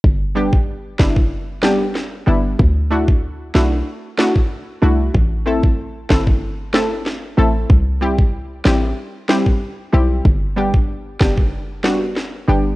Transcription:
<<
  \new Staff \with { instrumentName = "Synth pluck" } { \time 4/4 \key g \major \tempo 4 = 94 r8 <g b d' g'>8 r8 <g b d' e'>8 r8 <g b d' g'>8 r8 <g b d' e'>8 | r8 <a d' e' fis'>8 r8 <a d' e' fis'>8 r8 <a d' e' fis'>8 r8 <a d' e' fis'>8 | r8 <a c' e' a'>8 r8 <a c' e' a'>8 r8 <a c' e' a'>8 r8 <a c' e' a'>8 | r8 <g c' e' g'>8 r8 <g c' e' g'>8 r8 <g c' e' g'>8 r8 <g c' e' g'>8 |
r8 <g b d' g'>8 r8 <g b d' g'>8 r8 <g b d' fis'>8 r8 <g b d' g'>8 | }
  \new Staff \with { instrumentName = "808-style bass" } { \clef bass \time 4/4 \key g \major g,,4. fis,,2 g,,8 | d,4. b,,8 r4. c,8 | a,,4. g,,2 a,,8 | c,4. a,,8 r4. b,,8 |
g,,4. fis,,2 g,,8 | }
  \new DrumStaff \with { instrumentName = "Drums" } \drummode { \time 4/4 bd8. bd16 r8 <bd sn>16 bd16 r8 sn8 sn4 | bd8. bd16 r8 sn8 r8 sn16 bd16 r4 | bd8. bd16 r8 <bd sn>16 bd16 r8 sn8 sn4 | bd8. bd16 r8 sn8 r8 sn16 bd16 r4 |
bd8. bd16 r8 <bd sn>16 bd16 r8 sn8 sn4 | }
>>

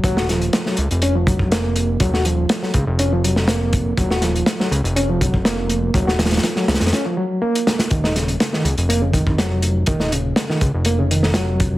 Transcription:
<<
  \new Staff \with { instrumentName = "Reed electric piano" } { \clef bass \time 4/4 \key ees \minor \tempo 4 = 122 ges16 ges'16 f8. ges16 r8 des'16 f16 ges8 bes4 | ges16 ges'16 f8. ges16 r8 des'16 f16 ges8 bes4 | ges16 ges'16 f8. ges16 r8 des'16 f16 ges8 bes4 | ges16 ges'16 f8. ges16 r8 des'16 f16 ges8 bes4 |
ees16 ees'16 des8. ees16 r8 bes16 des16 ees8 ges4 | ees16 ees'16 des8. ees16 r8 bes16 des16 ees8 ges4 | }
  \new Staff \with { instrumentName = "Analog synth bass" } { \clef bass \time 4/4 \key ees \minor ees,,4 r8 des,16 f,,2~ f,,16 | ees,,4 r8 des,16 f,,2~ f,,16 | ees,,4 r8 des,16 f,,2~ f,,16 | ees,,4 r8 des,16 f,,16 r2 |
ees,,4 r8 des,16 f,,2~ f,,16 | ees,,4 r8 des,16 f,,2~ f,,16 | }
  \new DrumStaff \with { instrumentName = "Drums" } \drummode { \time 4/4 <hh bd>16 sn16 <hh sn>16 hh16 <hh sn>16 sn16 hh16 hh16 hh8 <hh bd>16 bd16 <hh sn>8 hh8 | <hh bd>16 sn16 hh8 <hh sn>16 sn16 <hh bd>8 hh8 hh16 sn16 <hh sn>8 <hh bd>8 | <hh bd>16 sn16 <hh sn>16 hh16 <hh sn>16 sn16 hh16 hh16 hh8 <hh bd>16 bd16 <hh sn>8 hh8 | <hh bd>16 sn16 <hh sn>32 <hh sn>32 <hh sn>32 <hh sn>32 <hh sn>16 sn16 <hh sn>32 <hh sn>32 <hh sn>32 <hh sn>32 <hh sn>4 r16 hh16 <hh sn>16 <hh sn>16 |
<hh bd>16 sn16 <hh sn>16 hh16 <hh sn>16 sn16 hh16 hh16 hh8 <hh bd>16 bd16 <hh sn>8 hh8 | <hh bd>16 sn16 hh8 <hh sn>16 sn16 <hh bd>8 hh8 hh16 sn16 <hh sn>8 <hh bd>8 | }
>>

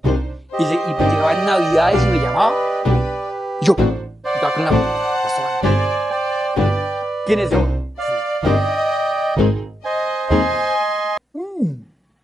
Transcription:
<<
  \new Staff \with { instrumentName = "Bandoneon" } { \time 4/4 \key c \minor \tempo 4 = 129 << { r4 ees''4 g''2 | f''4 ees''4 d''4 r4 | r4 fis''4 a''2 | aes''4 g''4 g''4 r4 |
r4 f''4 g''2 | r4 aes''4 c'''2 | } \\ { r4 g'4 <d'' ees''>2 | <b' d''>4 <g' b'>4 <g' b'>2 | r4 <c'' d''>4 <c'' fis''>2 | <c'' d''>4 <c'' d''>4 <b' d''>2 |
r4 d''4 <d'' ees''>2 | r4 <c'' ees''>4 <ees'' aes''>2 | } >> }
  \new Staff \with { instrumentName = "Violin section" } { \time 4/4 \key c \minor r4 c''4 ees''2 | d''4 b'4 b'4 r4 | r4 d''4 fis''2 | d''4 d''4 d''4 r4 |
r4 d''4 ees''2 | r4 ees''4 aes''2 | }
  \new Staff \with { instrumentName = "String section" } { \time 4/4 \key c \minor <d' ees' c''>8 r4. <d' ees' c''>8 r4. | <d' g' b'>8 r4. <d' g' b'>8 r4. | <d' fis' c''>8 r4. <d' fis' c''>8 r4. | <d' g' c''>8 r4. <d' g' b'>8 r4. |
<d' ees' c''>8 r4. <d' ees' c''>8 r4. | <c' ees' aes'>8 r4. <c' ees' aes'>8 r4. | }
  \new Staff \with { instrumentName = "Nylon-string guitar" } { \clef bass \time 4/4 \key c \minor <c ees g d' g'>8 r4. <c ees g d' g'>8 r4. | <b, d g b g'>8 r4. <b, d g b g'>8 r4. | <d a c' fis'>8 r4. <d a c' fis'>8 r4. | <c g c' d' g'>8 r4. <b, d g b g'>8 r4. |
<c ees g d' g'>8 r4. <c ees g d' g'>8 r4. | <ees aes c' ees' aes'>8 r4. <ees aes c' ees' aes'>8 r4. | }
  \new Staff \with { instrumentName = "Double bass" } { \clef bass \time 4/4 \key c \minor c,8 r4. g,,8 r4 a,,8 | b,,8 r4. b,,8 r4. | a,,8 r4. a,,8 r4. | g,,8 r4. g,,8 r4 bes,,8 |
c,8 r4. g,,8 r4. | aes,,8 r4. ees,8 r4. | }
>>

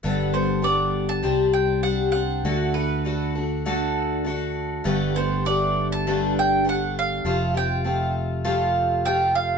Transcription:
<<
  \new Staff \with { instrumentName = "Mandolin" } { \time 4/4 \key g \major \tempo 4 = 100 r8 c''8 d''8. a''8. g''8 fis''8 fis''8~ | fis''8 b'4 r2 r8 | r8 c''8 d''8. a''8. g''8 fis''8 f''8~ | f''8 g''4 r4. g''8 f''8 | }
  \new Staff \with { instrumentName = "Twelve-string acoustic guitar" } { \time 4/4 \key g \major <g, d g b d' a'>8 <g b d' a'>8 <g b d' a'>4 <c g c' d' g'>4 <g c' d' g'>8 <c' d' g'>8 | <d a d' fis' a'>8 <d' fis' a'>8 <a d' fis' a'>8 <d' fis' a'>8 <d a d' fis' a'>4 <a d' fis' a'>4 | <g, d a b d' g'>8 <a b d' g'>8 <a b d' g'>4 <g, d a b d' g'>4 <a b d' g'>4 | <f a c' f' g'>8 <c' f' g'>8 <a c' f' g'>4 <f a c' f' g'>4 <a c' f' g'>4 | }
  \new Staff \with { instrumentName = "Fingered electric bass" } { \clef bass \time 4/4 \key g \major g,,2 c,2 | d,1 | g,,1 | f,,1 | }
>>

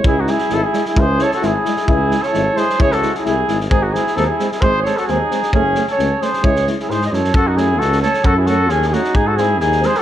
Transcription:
<<
  \new Staff \with { instrumentName = "Flugelhorn" } { \time 2/4 \key cis \minor \tempo 4 = 132 gis'16 fis'16 gis'8 a'16 gis'8 gis'16 | bis'8 cis''16 a'16 gis'4 | gis'8. cis''8. bis'8 | cis''16 a'8 gis'16 gis'8. r16 |
gis'16 fis'16 gis'8 a'16 gis'8 gis'16 | bis'8 cis''16 a'16 gis'4 | gis'8. cis''8. bis'8 | cis''8 r16 gis'16 bis'16. dis''32 cis''8 |
a'16 fis'16 gis'8 a'8 cis''8 | a'16 gis'16 a'8 gis'16. gis'32 fis'8 | gis'16 a'16 gis'8 gis'8 bis'16 a'16 | }
  \new Staff \with { instrumentName = "Euphonium" } { \time 2/4 \key cis \minor e'8 e'8 e'8 e'8 | e'8 e'8 e'8 e'8 | e'8 e'8 e'8 e'8 | e'8 e'8 e'8 e'8 |
bis8 bis8 bis8 bis8 | bis8 bis8 bis8 bis8 | cis'8 cis'8 cis'8 cis'8 | e'8 e'8 e'8 e'8 |
r8 cis'8 r8 cis'8 | r8 cis'8 r8 cis'8 | r8 bis8 r8 bis8 | }
  \new Staff \with { instrumentName = "Trumpet" } { \time 2/4 \key cis \minor e'16 dis'16 e'8 e'16 e'8 e'16 | gis'8 a'16 fis'16 e'4 | e'8. a'8. gis'8 | gis'16 fis'8 e'16 e'8. r16 |
dis'16 dis'16 e'8 dis'16 e'8 e'16 | gis'8 a'16 fis'16 dis'4 | cis'8. a'8. gis'8 | gis'8 r16 e'16 gis'16. bis'32 a'8 |
fis'16 dis'16 e'8 fis'8 a'8 | fis'16 e'16 fis'8 cis'16. e'32 dis'8 | dis'16 fis'16 e'8 dis'8 gis'16 r16 | }
  \new Staff \with { instrumentName = "Euphonium" } { \clef bass \time 2/4 \key cis \minor gis8 gis8 gis8 gis8 | gis8 gis8 gis8 gis8 | gis8 gis8 gis8 gis8 | gis8 gis8 gis8 gis8 |
gis8 gis8 gis8 gis8 | gis8 gis8 gis8 gis8 | a8 a8 a8 a8 | gis8 gis8 gis8 gis8 |
r8 a8 r8 a8 | r8 a8 r8 a8 | r8 gis8 r8 gis8 | }
  \new Staff \with { instrumentName = "Tuba" } { \clef bass \time 2/4 \key cis \minor cis,4 gis,,8 r8 | cis,4 gis,,8 r8 | cis,4 gis,,8 r8 | cis,4 bis,,8 gis,,8 |
gis,,4 dis,8 r8 | gis,,4 dis,8 r8 | fis,,4 cis,8 r8 | cis,4 gis,8 fis,8 |
fis,4 cis,4 | fis,4 dis,4 | gis,4 dis,4 | }
  \new DrumStaff \with { instrumentName = "Drums" } \drummode { \time 2/4 bd8 sn16 sn16 sn8 sn16 sn16 | bd8 sn16 sn16 sn8 sn16 sn16 | bd8 sn16 sn16 sn8 sn16 sn16 | bd16 sn16 sn16 sn16 sn8 sn16 sn16 |
bd8 sn16 sn16 sn8 sn16 sn16 | bd8 sn16 sn16 sn8 sn16 sn16 | bd8 sn16 sn16 sn8 sn16 sn16 | bd16 sn16 sn16 sn16 sn16 sn16 sn16 sn16 |
bd8 sn8 sn16 sn16 sn16 sn16 | bd8 sn8 sn16 sn16 sn16 sn16 | bd8 sn8 sn16 sn16 sn16 sn16 | }
>>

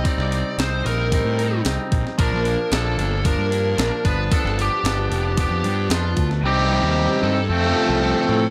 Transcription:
<<
  \new Staff \with { instrumentName = "Lead electric guitar" } { \time 4/4 \key c \dorian \tempo 4 = 113 d''4 c''8 bes'4. r4 | bes'4 a'4 bes'4. b'8 | a'8 g'4. g'4 f'8. r16 | g'8 g'4 a'2~ a'8 | }
  \new Staff \with { instrumentName = "Clean electric guitar" } { \time 4/4 \key c \dorian <ees' bes'>4 <bes ees' bes'>4. bes8 <c g bes ees' bes'>8 <bes ees' bes'>8 | r2. r8 <g, d b g'>8 | <g, d f b f' g'>4. r4. <f' g'>8 g'8 | r2 <c f c' f'>2 | }
  \new Staff \with { instrumentName = "Overdriven electric guitar" } { \time 4/4 \key c \dorian <g c' ees'>8 <c' ees'>8 <g c' ees'>8 <c' ees'>8 <g c' ees'>8 <c' ees'>8 <g c' ees'>4 | <f bes d'>8 <bes d'>8 <f bes d'>8 <bes d'>8 <f bes d'>8 <bes d'>8 <f bes d'>8 <f b d'>8 | <f b d'>8 <b d'>8 <f b d'>8 <b d'>8 <f b d'>8 <b d'>8 <f b d'>4 | <g c' ees'>2 <f a c'>2 | }
  \new Staff \with { instrumentName = "Picked electric bass" } { \clef bass \time 4/4 \key c \dorian r16 c,8 r16 c,8 bes,,8. a,8. c,16 r16 bes,,16 r16 | bes,,16 bes,,8 r16 bes,,8 g,,8. g,8. bes,,16 r16 g,,8 | r16 g,,8 r16 g,,8 f,,8. f,16 g,8 f,8 d,8 | c,8. ees,8 r16 g,8 f,8 r16 c,8 r16 a,8 | }
  \new DrumStaff \with { instrumentName = "Drums" } \drummode { \time 4/4 <hho bd>16 sn16 hho8 <hho sn>8 hho8 <hho bd>8 hho8 <hho sn>8 <hho bd>16 sn16 | <hho bd>8 hho8 <hho sn>8 hho8 <hho bd>8 hho8 <hho sn>8 <hho bd>8 | <hho bd>16 sn16 hho8 <hho sn>8 hho8 <hho bd>8 hho8 <hho sn>8 <hho bd>16 sn16 | r4 r4 r4 r4 | }
>>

